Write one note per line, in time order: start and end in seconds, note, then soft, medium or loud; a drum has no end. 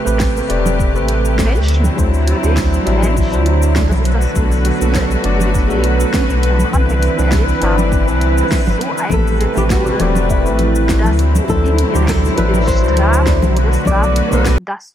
0.00 1.66 C3 medium
0.00 1.66 A3 medium
0.00 1.66 G4 medium
0.00 1.66 B4 medium
0.05 0.41 A1 medium
0.05 0.45 A3 medium
0.05 0.46 C4 medium
0.05 0.46 G4 medium
0.05 0.47 B4 medium
0.05 shaker medium
0.20 kick loud
0.20 snare loud
0.20 shaker soft
0.37 shaker soft
0.48 0.96 E1 loud
0.48 0.91 A3 medium
0.48 0.91 C4 medium
0.48 0.91 G4 medium
0.48 0.92 D5 loud
0.48 closed hi-hat medium
0.66 low conga medium
0.66 shaker medium
0.79 kick loud
0.79 shaker soft
0.94 1.56 A1 medium
0.94 1.35 A3 medium
0.94 1.35 C4 medium
0.94 1.35 G4 medium
0.94 1.36 B4 loud
0.94 shaker soft
1.08 closed hi-hat medium
1.25 shaker medium
1.37 1.48 A3 medium
1.37 1.48 C4 medium
1.37 1.48 G4 medium
1.37 1.49 C5 medium
1.37 kick loud
1.37 snare loud
1.37 shaker medium
1.54 1.89 D2 loud
1.54 shaker soft
1.68 9.07 D3 medium
1.68 4.03 F#3 medium
1.68 4.03 C4 medium
1.68 4.03 E4 medium
1.68 closed hi-hat medium
1.84 low conga medium
1.84 shaker medium
1.96 2.34 D2 medium
1.96 2.39 F#3 medium
1.96 2.39 D4 medium
1.96 2.39 E4 medium
1.96 2.40 C5 medium
1.96 kick loud
1.96 shaker medium
2.14 shaker soft
2.27 closed hi-hat medium
2.42 2.78 D2 medium
2.42 2.83 F#3 medium
2.42 2.83 D4 medium
2.42 2.84 E4 medium
2.42 2.84 C5 medium
2.42 shaker medium
2.57 kick loud
2.57 snare loud
2.57 shaker medium
2.74 shaker soft
2.85 3.34 A1 loud
2.85 3.28 F#3 medium
2.85 3.28 D4 medium
2.85 3.29 E4 medium
2.85 3.29 E5 loud
2.85 closed hi-hat medium
3.03 low conga medium
3.03 shaker medium
3.17 kick medium
3.17 shaker soft
3.31 3.93 D2 loud
3.31 3.72 F#3 medium
3.31 3.72 D4 medium
3.31 3.73 E4 medium
3.31 3.73 C5 loud
3.31 shaker soft
3.46 closed hi-hat medium
3.62 shaker medium
3.75 3.85 F#3 medium
3.75 3.86 D4 medium
3.75 3.86 E4 medium
3.75 3.86 D5 medium
3.75 kick loud
3.75 snare loud
3.75 shaker medium
3.91 4.26 B1 loud
3.91 low conga medium
3.91 shaker soft
4.05 6.70 A3 medium
4.05 6.70 F#4 medium
4.05 11.14 B4 medium
4.05 closed hi-hat medium
4.22 shaker medium
4.34 4.71 B1 loud
4.34 4.77 F#3 medium
4.34 4.77 B3 medium
4.34 4.78 D4 medium
4.34 4.78 A4 medium
4.34 kick loud
4.34 shaker medium
4.51 shaker soft
4.65 closed hi-hat medium
4.80 5.16 B1 medium
4.80 5.21 F#3 medium
4.80 5.21 B3 medium
4.80 5.21 D4 medium
4.80 5.22 A4 medium
4.80 shaker medium
4.94 kick loud
4.94 snare medium
4.94 shaker medium
5.11 shaker soft
5.23 5.71 F#1 loud
5.23 5.66 F#3 medium
5.23 5.66 B3 medium
5.23 5.66 D4 medium
5.23 5.67 D5 loud
5.23 closed hi-hat medium
5.40 low conga medium
5.40 shaker medium
5.54 kick loud
5.54 shaker soft
5.69 6.05 B1 medium
5.69 6.10 F#3 medium
5.69 6.10 B3 medium
5.69 6.10 D4 medium
5.69 6.11 A4 loud
5.69 shaker soft
5.84 closed hi-hat medium
6.00 shaker medium
6.13 6.23 F#3 medium
6.13 6.23 B3 medium
6.13 6.24 D4 medium
6.13 6.24 B4 medium
6.13 kick loud
6.13 snare loud
6.13 shaker medium
6.29 6.64 B1 loud
6.29 shaker soft
6.43 closed hi-hat medium
6.59 low conga soft
6.59 shaker medium
6.72 7.09 C2 loud
6.72 7.14 E3 medium
6.72 7.15 C4 medium
6.72 9.08 C4 medium
6.72 7.15 D4 medium
6.72 9.08 E4 medium
6.72 7.15 B4 medium
6.72 kick medium
6.72 shaker medium
6.89 shaker soft
7.03 closed hi-hat medium
7.17 7.53 C2 medium
7.17 7.58 E3 medium
7.17 7.58 C4 medium
7.17 7.59 D4 medium
7.17 7.59 B4 medium
7.17 shaker medium
7.32 kick loud
7.32 snare loud
7.32 shaker medium
7.49 shaker soft
7.61 8.09 G1 loud
7.61 8.03 E3 medium
7.61 8.03 C4 medium
7.61 8.04 D4 medium
7.61 8.04 D5 loud
7.61 closed hi-hat medium
7.78 low conga medium
7.78 shaker medium
7.92 kick loud
7.92 shaker soft
8.06 8.42 C2 medium
8.06 8.47 E3 medium
8.06 8.47 C4 medium
8.06 8.48 D4 medium
8.06 8.48 B4 loud
8.06 shaker soft
8.21 closed hi-hat medium
8.38 shaker medium
8.50 8.61 E3 medium
8.50 8.61 C4 medium
8.50 8.61 D4 medium
8.50 8.62 C5 medium
8.50 kick loud
8.50 snare medium
8.50 shaker medium
8.67 8.75 G1 medium
8.67 low conga medium
8.67 shaker soft
8.81 closed hi-hat medium
8.98 shaker medium
9.09 9.46 A1 loud
9.09 11.16 C3 medium
9.09 11.16 G3 medium
9.09 9.52 A3 medium
9.09 11.16 A3 medium
9.09 9.52 C4 medium
9.09 9.53 G4 medium
9.09 9.57 A4 loud
9.09 9.53 B4 medium
9.09 kick medium
9.09 high conga medium
9.09 shaker soft
9.27 shaker soft
9.41 closed hi-hat medium
9.55 9.91 A1 medium
9.55 9.96 A3 medium
9.55 9.96 C4 medium
9.55 9.96 G4 medium
9.55 9.63 G4 medium
9.55 9.97 B4 medium
9.55 high conga medium
9.55 low conga medium
9.55 shaker medium
9.70 10.32 F#4 medium
9.70 kick loud
9.70 snare medium
9.70 shaker medium
9.86 low conga medium
9.86 shaker soft
9.99 10.47 E1 loud
9.99 10.41 A3 medium
9.99 10.41 C4 medium
9.99 10.42 G4 medium
9.99 10.42 D5 loud
9.99 closed hi-hat medium
9.99 high conga medium
10.15 low conga medium
10.15 shaker medium
10.30 11.15 E4 medium
10.30 kick loud
10.30 shaker soft
10.44 11.06 A1 loud
10.44 10.85 A3 medium
10.44 10.86 C4 medium
10.44 10.86 G4 medium
10.44 10.86 B4 loud
10.44 shaker soft
10.59 closed hi-hat medium
10.59 high conga medium
10.75 shaker medium
10.88 10.98 A3 medium
10.88 10.99 C4 medium
10.88 10.99 G4 medium
10.88 10.99 C5 medium
10.88 kick loud
10.88 snare medium
10.88 shaker medium
11.04 11.39 D2 loud
11.04 high conga medium
11.04 shaker soft
11.18 14.58 D3 medium
11.18 13.54 F#3 medium
11.18 13.54 C4 medium
11.18 13.54 E4 medium
11.18 closed hi-hat medium
11.35 low conga medium
11.35 shaker medium
11.47 11.84 D2 medium
11.47 11.90 F#3 medium
11.47 11.90 D4 medium
11.47 11.91 E4 medium
11.47 11.95 A4 medium
11.47 11.91 C5 medium
11.47 kick medium
11.47 high conga medium
11.47 shaker medium
11.66 shaker soft
11.78 closed hi-hat medium
11.93 12.29 D2 medium
11.93 12.34 F#3 medium
11.93 12.34 D4 medium
11.93 12.34 E4 medium
11.93 12.09 G4 medium
11.93 12.35 C5 loud
11.93 high conga medium
11.93 low conga medium
11.93 shaker medium
12.08 12.37 A4 medium
12.08 kick loud
12.08 snare medium
12.08 shaker medium
12.24 low conga medium
12.24 shaker soft
12.36 12.85 A1 loud
12.36 12.79 F#3 medium
12.36 12.79 D4 medium
12.36 12.79 E4 medium
12.36 12.67 B4 loud
12.36 12.80 E5 loud
12.36 closed hi-hat medium
12.36 high conga medium
12.54 low conga medium
12.54 shaker medium
12.67 13.52 C5 loud
12.67 kick medium
12.67 shaker soft
12.82 13.44 D2 medium
12.82 13.23 F#3 medium
12.82 13.23 D4 medium
12.82 13.24 E4 medium
12.82 13.24 C5 loud
12.82 shaker soft
12.96 closed hi-hat medium
12.96 high conga medium
13.13 shaker medium
13.25 13.36 F#3 medium
13.25 13.36 D4 medium
13.25 13.37 E4 medium
13.25 13.37 D5 medium
13.25 kick loud
13.25 snare medium
13.25 shaker medium
13.42 13.77 B1 loud
13.42 high conga medium
13.42 low conga medium
13.42 shaker soft
13.56 14.58 A3 medium
13.56 14.58 F#4 medium
13.56 14.58 B4 medium
13.56 closed hi-hat medium
13.73 shaker medium
13.85 14.22 B1 medium
13.85 14.27 F#3 medium
13.85 14.28 B3 medium
13.85 14.28 D4 medium
13.85 14.28 A4 medium
13.85 14.32 D5 loud
13.85 kick loud
13.85 high conga medium
13.85 shaker medium
14.03 shaker soft
14.16 closed hi-hat medium
14.30 14.58 B1 medium
14.30 14.58 F#3 medium
14.30 14.58 B3 medium
14.30 14.58 D4 medium
14.30 14.58 A4 medium
14.30 14.46 C5 medium
14.30 high conga medium
14.30 low conga medium
14.30 shaker medium
14.45 14.58 B4 medium
14.45 kick medium
14.45 snare loud
14.45 shaker soft